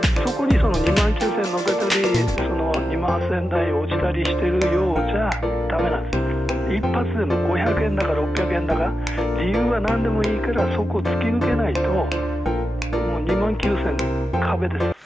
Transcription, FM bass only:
0.50 0.67 D2 loud
0.74 0.82 D1 medium
0.87 0.94 D2 medium
2.14 2.29 A#2 medium
2.27 2.34 F1 loud
2.38 3.06 C2 medium
3.08 4.00 F2 medium
4.02 4.94 D2 medium
4.96 6.11 A#1 medium
6.13 6.81 C2 medium
6.83 7.75 F2 medium
7.77 8.69 D2 medium
8.71 9.86 A#1 medium
9.88 10.56 C2 medium
10.58 11.50 F2 medium
11.52 12.44 D2 medium
12.46 13.61 A#1 medium
13.63 14.31 C2 medium
14.33 14.92 F2 medium

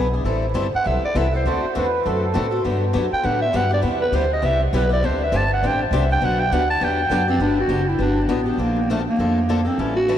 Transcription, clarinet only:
0.76 0.88 F#5 loud
0.87 1.04 E5 medium
1.05 1.19 D5 loud
1.17 1.34 E5 medium
1.36 1.46 C5 medium
3.13 3.26 G5 loud
3.25 3.41 F#5 medium
3.42 3.58 E5 loud
3.56 3.73 F#5 loud
3.73 3.80 D5 loud
4.01 4.16 B4 medium
4.15 4.32 C5 medium
4.33 4.47 D#5 loud
4.45 4.62 E5 loud
4.63 4.77 G4 medium
4.76 4.92 B4 loud
4.93 5.07 D5 loud
5.06 5.22 C5 medium
5.23 5.38 E5 loud
5.37 5.52 A5 loud
5.53 5.68 F#5 loud
5.67 5.82 G5 loud
5.83 5.97 C5 medium
5.95 6.11 E5 medium
6.12 6.26 G5 loud
6.24 6.41 F#5 loud
6.39 6.54 G5 loud
6.53 6.69 F#5 loud
6.70 6.86 A5 loud
6.84 7.29 G5 loud
7.29 7.41 C4 loud
7.42 7.58 D4 loud
7.60 7.90 F#4 medium
7.88 8.01 E4 medium
8.01 8.29 D4 medium
8.30 8.62 B3 medium
8.60 8.90 A#3 loud
8.91 8.99 A3 medium
9.10 9.69 A#3 medium
9.67 9.81 C4 medium
9.80 9.95 C#4 medium
9.96 10.17 F#4 loud

